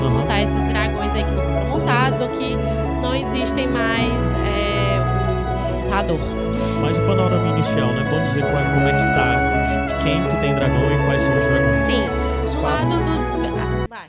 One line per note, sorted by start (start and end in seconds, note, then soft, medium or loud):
0.00 0.13 C#2 soft
0.00 1.70 C#2 soft
0.00 0.13 C#3 soft
0.00 1.72 C#3 soft
0.00 0.22 E3 soft
0.00 1.77 G#3 soft
0.00 0.22 C#4 soft
0.00 3.87 C#4 soft
0.00 0.24 E4 medium
0.00 2.79 E4 soft
0.00 0.33 G#4 soft
0.00 0.20 C#5 soft
0.00 0.72 C#5 soft
0.00 0.14 E5 soft
0.00 0.22 E5 soft
0.00 1.83 E5 soft
0.00 1.70 G#5 medium
0.00 0.22 C#6 soft
0.20 0.90 C#2 soft
0.20 0.89 C#3 soft
0.20 0.61 G#3 soft
0.20 0.61 E4 soft
0.20 1.01 F#4 medium
0.20 1.77 G#4 soft
0.20 0.52 C#5 soft
0.20 0.61 C#5 soft
0.20 0.61 G#5 soft
0.41 0.72 E5 soft
0.59 0.99 E3 soft
0.59 0.99 C#4 soft
0.59 0.99 E5 soft
0.59 0.79 F#5 soft
0.59 0.99 C#6 soft
0.73 1.22 C#5 soft
0.78 1.09 E5 soft
0.98 1.66 C#2 soft
0.98 1.66 C#3 soft
0.98 1.34 G#3 soft
0.98 1.34 E4 soft
0.98 1.20 G#4 medium
0.98 1.35 C#5 soft
0.98 1.18 F#5 soft
0.98 1.77 G#5 soft
0.98 1.35 G#5 soft
1.17 1.37 B4 medium
1.17 1.48 E5 soft
1.23 3.99 C#5 soft
1.36 1.74 E3 soft
1.36 1.74 C#4 soft
1.36 1.58 A4 medium
1.36 1.67 C#5 soft
1.36 1.75 E5 soft
1.36 1.75 C#6 soft
1.55 1.73 B4 medium
1.55 1.74 E5 soft
1.74 3.92 C#2 soft
1.74 2.40 C#2 medium
1.74 3.99 C#3 soft
1.74 2.40 C#3 soft
1.74 2.09 A3 soft
1.74 2.08 E4 soft
1.74 2.87 A4 medium
1.74 2.09 C#5 soft
1.74 2.12 F#5 soft
1.74 2.09 B5 soft
1.93 2.22 B4 soft
1.99 3.99 A3 soft
2.11 2.48 E3 soft
2.11 2.48 C#4 soft
2.11 2.48 E5 soft
2.11 3.22 E5 medium
2.11 2.41 E5 soft
2.11 2.48 A5 soft
2.23 4.45 B3 soft
2.30 2.59 E4 soft
2.47 3.13 C#2 soft
2.47 3.13 C#3 soft
2.47 2.84 A3 soft
2.47 2.84 E4 soft
2.47 3.99 A4 soft
2.47 2.78 B4 soft
2.47 2.85 C#5 soft
2.47 2.84 B5 soft
2.67 2.96 E5 soft
2.83 3.22 E3 soft
2.83 3.22 C#4 soft
2.83 3.23 E4 medium
2.83 3.21 E5 soft
2.83 3.04 F#5 soft
2.83 3.21 A5 soft
2.97 3.45 B4 soft
3.04 3.33 E5 soft
3.21 3.88 C#2 soft
3.21 3.87 C#3 soft
3.21 3.57 A3 soft
3.21 3.56 E4 soft
3.21 3.97 F#4 medium
3.21 3.59 B4 soft
3.21 3.56 C#5 soft
3.21 3.41 F#5 soft
3.21 3.99 A5 soft
3.21 3.56 B5 soft
3.41 3.70 E5 soft
3.47 5.19 B4 soft
3.58 3.95 E3 soft
3.58 3.96 C#4 soft
3.58 3.89 B4 soft
3.58 3.95 C#5 soft
3.58 3.96 E5 soft
3.58 3.96 A5 soft
3.79 3.97 E5 soft
3.95 4.62 B1 medium
3.95 6.15 B1 soft
3.95 6.22 B2 soft
3.95 4.62 B2 medium
3.95 4.31 E3 soft
3.95 4.30 E4 soft
3.95 5.91 G#4 medium
3.95 4.33 E5 medium
3.95 4.31 F#5 soft
3.95 4.31 B5 soft
4.15 4.45 B4 soft
4.21 6.22 F#3 soft
4.32 4.70 F#3 soft
4.32 4.52 E4 soft
4.32 4.70 F#4 soft
4.32 4.71 D#5 soft
4.32 4.70 E5 soft
4.32 4.70 G#5 soft
4.46 8.36 B3 soft
4.53 4.82 E4 soft
4.70 5.36 B1 soft
4.70 5.36 B2 medium
4.70 5.08 E3 soft
4.70 5.07 E4 soft
4.70 6.22 F#4 soft
4.70 5.00 B4 soft
4.70 5.08 E5 soft
4.70 5.08 F#5 soft
4.70 5.08 B5 soft
4.89 5.19 E5 soft
5.07 5.45 F#3 soft
5.07 5.45 F#4 soft
5.07 5.45 E5 soft
5.07 5.26 F#5 soft
5.07 5.45 F#5 medium
5.07 5.44 G#5 soft
5.21 5.69 B4 soft
5.27 5.56 E5 soft
5.44 6.10 B1 soft
5.44 6.10 B2 soft
5.44 5.79 E3 soft
5.44 5.79 E4 soft
5.44 5.82 E5 soft
5.44 5.79 F#5 soft
5.44 6.22 F#5 soft
5.44 5.64 F#5 soft
5.44 5.79 B5 soft
5.64 5.93 E5 soft
5.70 6.91 B4 soft
5.81 6.19 F#3 soft
5.81 6.19 F#4 soft
5.81 6.12 B4 soft
5.81 6.19 D#5 medium
5.81 6.19 E5 soft
5.81 6.19 G#5 soft
5.94 9.84 E4 soft
6.00 6.18 E5 soft
6.18 6.84 A1 medium
6.18 8.38 A1 soft
6.18 8.44 A2 soft
6.18 6.84 A2 medium
6.18 6.53 A3 soft
6.18 6.53 E4 soft
6.18 7.67 A4 medium
6.18 6.53 C#5 soft
6.18 6.93 C#5 medium
6.18 6.53 C#6 soft
6.37 6.67 B4 soft
6.43 8.44 E3 soft
6.55 6.92 B3 soft
6.55 6.92 C#4 soft
6.55 6.85 C#5 soft
6.55 6.92 E5 soft
6.55 6.93 B5 soft
6.68 8.89 C#4 soft
6.76 7.04 E4 soft
6.92 7.58 A1 medium
6.92 7.57 A2 medium
6.92 7.29 A3 soft
6.92 7.29 E4 soft
6.92 8.44 B4 soft
6.92 7.22 B4 soft
6.92 7.30 C#5 soft
6.92 7.30 E5 medium
6.92 7.30 C#6 soft
7.12 7.41 C#5 soft
7.28 7.65 B3 soft
7.28 7.66 C#4 soft
7.28 7.47 D#5 soft
7.28 7.67 E5 soft
7.28 7.66 F#5 medium
7.28 7.67 B5 soft
7.42 7.90 C#5 soft
7.48 7.77 C#5 soft
7.65 8.33 A1 medium
7.65 8.33 A2 medium
7.65 8.01 A3 medium
7.65 8.01 E4 soft
7.65 8.41 C#5 medium
7.65 8.02 C#5 soft
7.65 7.84 D#5 soft
7.65 8.05 E5 medium
7.65 8.44 B5 soft
7.65 8.02 C#6 soft
7.85 8.15 C#5 soft
7.91 9.63 C#5 soft
8.04 8.41 B3 soft
8.04 8.41 C#4 soft
8.04 8.35 B4 soft
8.04 8.42 E5 soft
8.04 8.41 F#5 medium
8.04 8.42 B5 soft
8.24 8.42 C#5 soft
8.41 10.58 C#2 medium
8.41 9.07 C#2 medium
8.41 10.60 C#3 medium
8.41 9.07 C#3 medium
8.41 8.75 E3 medium
8.41 8.75 E4 soft
8.41 8.77 C#5 soft
8.41 8.79 E5 medium
8.41 9.89 F#5 medium
8.41 8.76 C#6 soft
8.61 8.89 G#4 soft
8.66 10.64 G#3 soft
8.78 9.15 G#3 soft
8.78 9.15 C#4 soft
8.78 9.08 C#5 soft
8.78 9.15 D#5 medium
8.78 9.16 E5 soft
8.78 9.16 E6 soft
8.91 12.81 C#4 soft
8.99 9.27 E4 soft
9.14 9.80 C#2 medium
9.14 9.80 C#3 medium
9.14 9.51 E3 soft
9.14 9.51 E4 soft
9.14 10.65 G#4 soft
9.14 9.45 G#4 soft
9.14 9.52 C#5 medium
9.14 9.52 C#5 soft
9.14 9.52 C#6 soft
9.36 9.64 C#5 soft
9.51 9.88 G#3 soft
9.51 9.88 C#4 soft
9.51 9.71 D#5 soft
9.51 9.89 E5 medium
9.51 9.89 E5 soft
9.51 9.89 E6 soft
9.64 10.12 C#5 soft
9.71 10.00 C#5 soft
9.88 10.54 C#2 medium
9.88 10.53 C#3 medium
9.88 10.22 E3 soft
9.88 10.22 E4 medium
9.88 10.23 C#5 soft
9.88 10.07 D#5 soft
9.88 10.61 E5 medium
9.88 10.25 F#5 medium
9.88 10.65 G#5 soft
9.88 10.24 C#6 soft
10.07 10.36 C#5 soft
10.13 12.84 C#5 soft
10.24 10.61 G#3 soft
10.24 10.61 C#4 soft
10.24 10.54 G#4 soft
10.24 10.62 E5 soft
10.24 10.62 G#5 medium
10.24 10.62 E6 soft
10.43 10.62 C#5 soft
10.61 12.77 C#2 medium
10.61 11.27 C#2 medium
10.61 12.84 C#3 medium
10.61 11.26 C#3 medium
10.61 10.95 B3 medium
10.61 10.95 E4 medium
10.61 12.09 C#5 medium
10.61 10.96 C#5 medium
10.61 11.34 A5 medium
10.61 10.96 B5 medium
10.81 11.10 A4 soft
10.86 12.84 A3 soft
10.98 11.35 A3 soft
10.98 11.35 C#4 soft
10.98 11.28 B4 soft
10.98 11.35 E5 soft
10.98 11.35 A5 soft
11.10 13.29 B3 soft
11.17 11.46 E4 soft
11.35 12.00 C#2 medium
11.35 12.00 C#3 medium
11.35 11.72 B3 soft
11.35 11.72 E4 soft
11.35 12.84 A4 soft
11.35 11.64 A4 soft
11.35 11.72 C#5 soft
11.35 11.72 E5 medium
11.35 11.72 B5 soft
11.53 11.82 B4 soft
11.71 12.08 A3 soft
11.71 12.08 C#4 soft
11.71 11.90 C#5 soft
11.71 12.09 E5 soft
11.71 12.08 G#5 medium
11.71 12.09 A5 soft
11.84 12.31 B4 soft
11.88 12.18 B4 soft
12.07 12.73 C#2 medium
12.07 12.73 C#3 medium
12.07 12.42 B3 soft
12.07 12.42 E4 soft
12.07 12.44 A4 medium
12.07 12.26 C#5 soft
12.07 12.43 C#5 soft
12.07 12.44 F#5 soft
12.07 12.84 A5 soft
12.07 12.42 B5 soft
12.26 12.55 B4 soft
12.32 13.86 B4 soft
12.42 12.81 A3 soft
12.42 12.81 C#4 soft
12.42 12.72 A4 soft
12.42 12.81 E5 medium
12.42 12.82 A5 soft
12.46 12.82 E5 soft
12.61 12.80 B4 soft
12.78 13.86 B1 soft
12.78 13.46 B1 medium
12.78 13.86 B2 soft
12.78 13.46 B2 medium
12.78 13.15 G#3 soft
12.78 13.15 E4 soft
12.78 13.02 E4 medium
12.78 13.15 F#5 soft
12.78 13.55 G#5 medium
12.78 13.15 B5 soft
12.97 13.18 F#4 medium
12.97 13.27 G#4 soft
13.06 13.86 F#3 soft
13.15 13.55 B3 soft
13.15 13.55 F#4 soft
13.15 13.38 G#4 medium
13.15 13.46 B4 soft
13.15 13.55 G#5 soft
13.19 13.55 F#5 soft
13.30 13.86 B3 soft
13.30 13.65 E4 soft
13.37 13.57 E4 medium
13.53 13.86 B1 soft
13.53 13.86 B2 soft
13.53 13.86 G#3 soft
13.53 13.86 E4 soft
13.53 13.86 F#4 medium
13.53 13.84 G#4 soft
13.53 13.86 G#4 soft
13.53 13.86 F#5 soft
13.53 13.86 B5 soft
13.71 13.86 B4 soft
13.80 13.86 F#5 soft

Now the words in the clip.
montar esses dragões aí que nunca foram montados ou que não existem mais é, o, o montador. Mas o panorama inicial, né? Bom dizer qual- como é que tá, de de quem que tem dragão e quais são os dragões. Sim, Os no quatro- lado dos. ah, vai.